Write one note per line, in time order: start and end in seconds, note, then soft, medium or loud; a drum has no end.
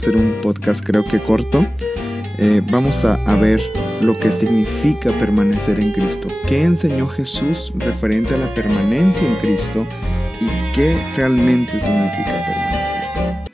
0.02 0.43 A#4 medium
0.17 0.89 G2 medium
0.17 0.39 C3 medium
0.17 0.39 G3 medium
0.17 0.39 A#3 medium
0.17 0.39 E4 medium
0.17 0.39 G4 medium
0.62 0.74 C3 medium
0.62 0.74 G3 medium
0.62 0.74 A#3 medium
0.62 0.74 E4 medium
0.62 0.74 G4 medium
0.94 1.49 G4 medium
1.06 1.78 C2 medium
1.06 1.29 C3 medium
1.06 1.29 G3 medium
1.06 1.29 A#3 medium
1.06 1.29 E4 medium
1.06 1.29 G4 medium
1.52 1.63 C3 medium
1.52 1.63 G3 medium
1.52 1.64 A#3 medium
1.52 1.64 E4 medium
1.52 1.64 G4 loud
1.52 1.61 G#4 medium
1.81 1.96 A#4 medium
1.96 2.68 G2 medium
1.96 2.19 C3 medium
1.96 2.19 G3 medium
1.96 2.19 A#3 medium
1.96 2.19 E4 medium
1.96 2.24 G4 medium
1.96 2.19 G4 medium
2.24 2.68 G#4 medium
2.43 2.54 C3 medium
2.43 2.54 G3 medium
2.43 2.54 A#3 medium
2.43 2.54 E4 medium
2.43 2.54 G4 medium
2.68 3.26 G4 medium
2.84 3.57 B1 medium
2.84 3.08 B2 medium
2.84 3.08 F3 medium
2.84 3.08 B3 medium
2.84 3.08 D4 medium
2.84 3.08 G4 medium
2.84 3.08 B4 medium
3.29 3.42 B2 medium
3.29 3.43 F3 medium
3.29 3.43 B3 medium
3.29 3.42 D4 medium
3.29 3.42 G4 medium
3.29 3.56 A4 medium
3.29 3.43 B4 medium
3.58 3.75 B4 loud
3.74 4.47 G2 medium
3.74 3.98 B2 medium
3.74 3.98 F3 medium
3.74 3.98 B3 medium
3.74 3.98 D4 medium
3.74 4.02 G4 medium
3.74 3.98 G4 medium
3.74 3.98 B4 medium
4.02 4.40 A4 medium
4.21 4.32 B2 medium
4.21 4.33 F3 medium
4.21 4.32 B3 medium
4.21 4.32 D4 medium
4.21 4.33 G4 medium
4.21 4.32 B4 medium
4.42 4.50 F4 medium
4.46 5.08 G4 medium
4.64 5.36 C2 medium
4.64 4.87 C3 medium
4.64 4.87 G3 medium
4.64 4.87 A#3 medium
4.64 4.87 E4 medium
4.64 4.88 G4 medium
5.08 5.21 C3 medium
5.08 5.22 G3 medium
5.08 5.22 A#3 medium
5.08 5.22 E4 medium
5.08 5.22 G4 loud
5.08 5.36 G#4 medium
5.37 5.52 A#4 medium
5.52 6.26 G1 medium
5.52 5.76 C3 medium
5.52 5.77 G3 medium
5.52 5.77 A#3 medium
5.52 5.77 E4 medium
5.52 5.80 G4 medium
5.52 5.77 G4 medium
5.81 6.29 G4 medium
5.99 6.11 C3 medium
5.99 6.11 G3 medium
5.99 6.12 A#3 medium
5.99 6.12 E4 medium
5.99 6.12 G4 medium
6.29 7.76 G#4 medium
6.43 7.16 F2 medium
6.43 6.66 F3 medium
6.43 6.66 C4 medium
6.43 6.66 D#4 medium
6.43 6.66 G#4 medium
6.89 7.01 F3 medium
6.89 7.01 C4 medium
6.89 7.01 D#4 medium
6.89 7.01 G#4 medium
7.34 8.06 C2 medium
7.34 7.57 F3 medium
7.34 7.57 C4 medium
7.34 7.57 D#4 medium
7.34 7.57 G#4 medium
7.80 7.91 F3 medium
7.80 7.92 C4 medium
7.80 7.92 D#4 medium
7.80 7.92 G#4 medium
8.12 8.25 C5 medium
8.24 8.68 A#1 medium
8.24 8.46 F3 medium
8.24 8.46 G#3 medium
8.24 8.46 C#4 medium
8.24 8.72 F4 medium
8.24 8.46 F4 medium
8.24 8.46 A#4 medium
8.24 8.55 C#5 medium
8.56 8.71 D#5 medium
8.68 9.12 G1 medium
8.68 8.80 F3 medium
8.68 8.80 G#3 medium
8.68 8.81 C#4 medium
8.68 10.06 C#4 medium
8.68 8.81 F4 medium
8.68 8.81 A#4 medium
8.73 9.13 C#5 medium
8.97 9.13 C#4 soft
8.97 9.13 F4 medium
8.97 9.13 A#4 medium
9.14 9.58 G#1 medium
9.14 9.35 F3 medium
9.14 9.36 G#3 medium
9.14 9.36 C#4 medium
9.14 9.36 F4 medium
9.14 9.36 A#4 medium
9.14 9.44 C5 loud
9.44 9.60 A#4 medium
9.58 10.02 A#1 medium
9.58 9.70 F3 medium
9.58 9.70 G#3 medium
9.58 9.70 C#4 medium
9.58 9.70 F4 medium
9.58 9.89 G#4 medium
9.58 9.70 A#4 medium
9.90 10.33 G4 medium
10.02 10.29 F1 medium
10.02 10.24 F3 medium
10.02 10.24 C4 medium
10.02 10.25 D#4 medium
10.02 11.83 D#4 loud
10.02 10.25 G#4 medium
10.31 10.48 G#4 medium
10.31 muted upright bass stroke soft
10.47 10.91 C2 medium
10.47 10.59 F3 medium
10.47 10.59 C4 medium
10.47 10.60 D#4 medium
10.47 10.59 G#4 medium
10.47 10.91 C5 medium
10.77 10.92 C4 soft
10.77 10.92 D#4 medium
10.77 10.93 G#4 medium
10.92 11.18 F2 medium
10.92 11.15 F3 medium
10.92 11.15 C4 medium
10.92 11.15 D#4 medium
10.92 11.15 G#4 medium
11.20 muted upright bass stroke soft
11.37 11.80 D#2 medium
11.37 11.49 F3 medium
11.37 11.49 C4 medium
11.37 11.49 D#4 medium
11.37 11.49 G#4 medium
11.68 11.84 D#5 medium
11.81 12.25 G2 medium
11.81 12.04 D3 medium
11.81 12.04 F3 medium
11.81 12.04 B3 medium
11.81 12.04 D4 medium
11.81 13.47 G4 loud
11.81 12.04 G4 medium
11.86 12.13 E5 medium
12.13 12.23 F5 loud
12.25 12.69 E2 medium
12.25 12.38 D3 medium
12.25 12.38 F3 medium
12.25 12.38 B3 medium
12.25 12.38 D4 loud
12.25 12.38 G4 medium
12.25 12.29 D#5 medium
12.25 12.73 E5 loud
12.55 12.71 B3 soft
12.55 12.71 D4 soft
12.55 12.71 G4 medium
12.70 13.14 D2 medium
12.70 12.93 D3 medium
12.70 12.93 F3 medium
12.70 12.93 B3 medium
12.70 12.93 D4 medium
12.70 12.93 G4 medium
12.70 13.01 D5 loud
13.02 13.15 C5 medium
13.14 13.47 C#2 medium
13.14 13.27 D3 medium
13.14 13.28 F3 medium
13.14 13.28 B3 medium
13.14 13.28 D4 medium
13.14 13.28 G4 medium
13.14 13.23 B4 medium